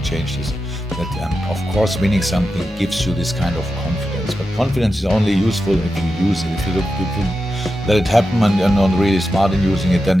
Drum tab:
CC |x-x-x-x-x-x-x-x-|x-x-x-x-x-x-x-x-|x-x-x-x-x-x-x-x-|
SD |--o-oo------o---|----o-------o---|--o-o-------o---|
BD |o-o---o-o--o--o-|o-------o--o---o|o-o---o--o---o--|